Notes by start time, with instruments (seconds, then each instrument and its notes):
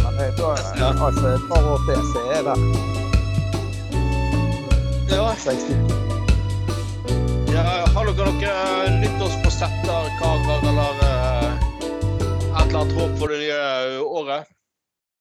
Already playing: grand piano B3 D4 E4 A4, violin section C#5 C#6, flute E6
0.00 fingered electric bass G1
0.19 closed hi-hat
0.37 clean electric guitar E4 B4 D5, closed hi-hat, tambourine
0.57 closed hi-hat
0.74 fingered electric bass B1, grand piano C#4 D4, violin section B4 B5, closed hi-hat
0.79 grand piano F#4 A4, flute E6
0.97 closed hi-hat
1.16 fingered electric bass A1, clean electric guitar D4 A4 C#5, closed hi-hat, tambourine
1.36 closed hi-hat
1.55 fingered electric bass B1, flute D6, kick, cross-stick, closed hi-hat
1.76 closed hi-hat
1.95 clean electric guitar D4 A4 C#5, closed hi-hat, tambourine
2.15 muted clean electric guitar stroke, closed hi-hat, high woodblock
2.32 grand piano C#4 E4, violin section E5 E6, closed hi-hat
2.36 grand piano G4 B4, flute C#6
2.55 fingered electric bass A1, closed hi-hat
2.73 fingered electric bass G1, clean electric guitar E4 G4 C#5, closed hi-hat, tambourine
2.94 clean electric guitar E4 G4 C#5, closed hi-hat
3.13 fingered electric bass G1, kick, cross-stick, closed hi-hat
3.34 closed hi-hat
3.53 clean electric guitar E4 G4 C#5, closed hi-hat, tambourine
3.73 closed hi-hat
3.89 grand piano C#4 D4 F#4, flute A5, closed hi-hat
3.94 fingered electric bass B1, grand piano A4, violin section C#5 C#6
4.12 closed hi-hat
4.32 fingered electric bass A1, clean electric guitar D4 A4 C#5, closed hi-hat, tambourine
4.52 closed hi-hat
4.71 fingered electric bass B1, kick, cross-stick, closed hi-hat
4.92 closed hi-hat
5.10 clean electric guitar D4 A4 C#5, cross-stick, closed hi-hat, tambourine
5.30 muted clean electric guitar stroke, closed hi-hat, high woodblock
5.48 grand piano B3 D4 E4, violin section B4 B5, closed hi-hat
5.54 grand piano A4
5.70 fingered electric bass A1, closed hi-hat
5.89 fingered electric bass G1, clean electric guitar E4 B4 D5, closed hi-hat, tambourine
6.10 clean electric guitar E4 B4 D5, closed hi-hat
6.28 fingered electric bass G1, kick, cross-stick, closed hi-hat
6.50 closed hi-hat
6.68 clean electric guitar E4 B4 D5, open hi-hat, tambourine
6.89 closed hi-hat
7.05 grand piano B3 D4 F#4, violin section D5 D6, closed hi-hat
7.09 fingered electric bass B1, grand piano A4
7.28 closed hi-hat
7.47 fingered electric bass A1, clean electric guitar D4 A4 C#5, closed hi-hat, tambourine
7.67 closed hi-hat
7.86 fingered electric bass B1, kick, cross-stick, closed hi-hat
8.07 closed hi-hat
8.26 clean electric guitar D4 A4 C#5, flute A5, closed hi-hat, tambourine
8.46 muted clean electric guitar stroke, closed hi-hat, high woodblock
8.63 grand piano C#4 E4, violin section E5 E6, flute G5, closed hi-hat
8.67 grand piano G4 B4
8.86 fingered electric bass A1, closed hi-hat
9.05 fingered electric bass G1, clean electric guitar E4 G4 C#5, closed hi-hat, tambourine
9.25 clean electric guitar E4 G4 C#5, closed hi-hat
9.44 fingered electric bass G1, flute A5, kick, cross-stick, closed hi-hat
9.65 closed hi-hat
9.83 clean electric guitar E4 G4 C#5, closed hi-hat, tambourine
10.04 closed hi-hat
10.20 grand piano D4 F#4 A4, violin section C#5 C#6, closed hi-hat
10.24 fingered electric bass B1, grand piano C#5
10.43 closed hi-hat, high woodblock
10.62 fingered electric bass A1, clean electric guitar D4 A4 C#5, closed hi-hat, tambourine
10.83 closed hi-hat
11.02 fingered electric bass B1, kick, cross-stick, closed hi-hat
11.24 closed hi-hat
11.42 clean electric guitar D4 A4 C#5, closed hi-hat, tambourine
11.61 muted clean electric guitar stroke, kick, closed hi-hat, high woodblock
11.79 grand piano D4 E4 A4 B4, violin section B4 B5, closed hi-hat
12.01 fingered electric bass G1, closed hi-hat
12.20 fingered electric bass F#1, clean electric guitar G4 B4 E5, closed hi-hat, tambourine
12.40 clean electric guitar G4 B4 E5, closed hi-hat
12.58 fingered electric bass F#1, grand piano C#4 E4 G4 A#4, violin section A#4 A#5, kick, cross-stick, closed hi-hat, high woodblock
12.81 closed hi-hat
12.99 clean electric guitar G4 A#4 E5, closed hi-hat, tambourine
13.20 closed hi-hat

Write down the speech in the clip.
Men eh, da, altså, et par år til, så er jeg der. Ja, 69. ja, har dere noen nyttårsforsetter, karer, eller uh, et eller annet håp for det nye året?